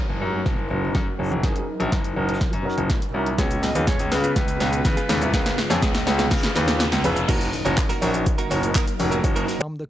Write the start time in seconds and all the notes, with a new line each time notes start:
Already playing: F#3 D#4 A#4 C#5, downlifter, riser
0.09 F#1
0.21 F#2 C#4 D#4 F#4 A#4
0.46 F#1 A#4, kick, snare
0.70 F#1 C#4 D#4 F#4 A#4
0.83 F#4
0.95 F#2, kick, snare
1.19 F#1 C#4 D#4 F#4 G#4 C#5
1.31 F1
1.43 F#1 C#4 D#4 F#4 G#4 A#4, kick, snare, closed hi-hat
1.56 closed hi-hat
1.80 A#1 C#4 D#4 F#4 A#4, closed hi-hat
1.92 F#1, kick, snare, closed hi-hat
2.04 closed hi-hat
2.16 F#1 C#4 D#4 F#4 A#4
2.29 closed hi-hat
2.41 kick, snare, closed hi-hat
2.53 F#2, closed hi-hat
2.65 C#4 D#4 F#4 A#4
2.78 F#1, closed hi-hat
2.90 kick, snare, closed hi-hat
3.02 closed hi-hat
3.14 C2 C#4 D#4 F#4 A#4
3.26 closed hi-hat
3.38 C#2 C#3 G#3 B3 C#4 F4 G#4 B4 C#5, kick, snare, closed hi-hat, shaker
3.51 muted clean electric guitar stroke, closed hi-hat, shaker
3.63 G#3 B3 F4 G#4 D#5, snare, open hi-hat, shaker
3.75 D#2 G#3 B3 C#4 F4 G#4 B4, closed hi-hat, shaker
3.87 G#3 B3 F4 G#4 C#5, kick, snare, closed hi-hat, shaker
3.99 C#2, muted clean electric guitar stroke, closed hi-hat, shaker
4.11 C#3 C#4 F4 G#4 B4, muted clean electric guitar stroke, snare, open hi-hat, shaker
4.24 G#3 B3 F4 G#4, closed hi-hat, shaker
4.36 C#2, kick, snare, closed hi-hat, shaker
4.48 muted clean electric guitar stroke, closed hi-hat, shaker
4.60 C#2 G#3 B3 C#4 F4 G#4 B4, snare, open hi-hat, shaker
4.72 muted clean electric guitar stroke, closed hi-hat, shaker
4.85 C#3, muted clean electric guitar stroke, kick, snare, closed hi-hat, shaker
4.97 G#3 B3 F4 G#4, closed hi-hat, shaker
5.09 D#2 G#3 B3 C#4 F4 G#4 B4, snare, open hi-hat, shaker
5.21 C2, muted clean electric guitar stroke, closed hi-hat, shaker
5.33 C#2 G#3 B3 C#4 F4 G#4 A#4, kick, snare, closed hi-hat, shaker
5.46 snare, closed hi-hat, shaker
5.58 snare, open hi-hat, shaker
5.70 F2 G#3 B3 C#4 F4 G#4 C#5, snare, closed hi-hat, shaker
5.82 C#2 G#3 B3 F4 G#4, kick, snare, closed hi-hat, shaker
5.94 muted clean electric guitar stroke, snare, closed hi-hat, shaker
6.06 C#2 C#4 F4 G#4 B4, muted clean electric guitar stroke, snare, open hi-hat, shaker
6.18 G#3 B3 F4 G#4, snare, closed hi-hat, shaker
6.31 C#3, muted clean electric guitar stroke, kick, snare, closed hi-hat, shaker
6.43 muted clean electric guitar stroke, snare, closed hi-hat, shaker
6.55 D#2 C#4 F4 G#4 B4, snare, open hi-hat, shaker
6.67 muted clean electric guitar stroke, snare, closed hi-hat, shaker
6.80 muted clean electric guitar stroke, snare, closed hi-hat, shaker
6.92 C#2, muted clean electric guitar stroke, snare, closed hi-hat, shaker
7.04 F1 C#4 F4 G#4 B4, open hi-hat, shaker
7.16 muted clean electric guitar stroke, closed hi-hat, shaker
7.28 F#1 F#3 A#3 C#4 D#4 F#4 A#4 C#5, kick, closed hi-hat, crash, impact, shaker
7.41 closed hi-hat, shaker
7.53 open hi-hat, shaker
7.65 F#1 A#3 C#4 D#4 F#4 A#4 C#5, closed hi-hat, shaker
7.77 muted clean electric guitar stroke, kick, clap, closed hi-hat, shaker
7.89 A#3 D#4 F#4 A#4, closed hi-hat, shaker
8.01 A#1 A#3 C#4 D#4 F#4 A#4 C#5, open hi-hat, shaker
8.14 muted clean electric guitar stroke, closed hi-hat, shaker
8.26 muted clean electric guitar stroke, kick, closed hi-hat, shaker
8.38 A#3 D#4 F#4 A#4, closed hi-hat, shaker
8.50 F#1 A#3 C#4 D#4 F#4 A#4 C#5, open hi-hat, shaker
8.63 muted clean electric guitar stroke, closed hi-hat, shaker
8.75 A#3 D#4 F#4 A#4, kick, clap, closed hi-hat, shaker
8.87 muted clean electric guitar stroke, closed hi-hat, shaker
8.99 F1 C#4 D#4 F#4 A#4 C#5, muted clean electric guitar stroke, open hi-hat, shaker
9.11 A#3 D#4 F#4 A#4, closed hi-hat, shaker
9.24 F#1 C#4 D#4 F#4 A#4 C#5, muted clean electric guitar stroke, kick, closed hi-hat, shaker
9.36 A#3 D#4 F#4 A#4, closed hi-hat, shaker
9.48 A#3 D#4 F#4 A#4, open hi-hat, shaker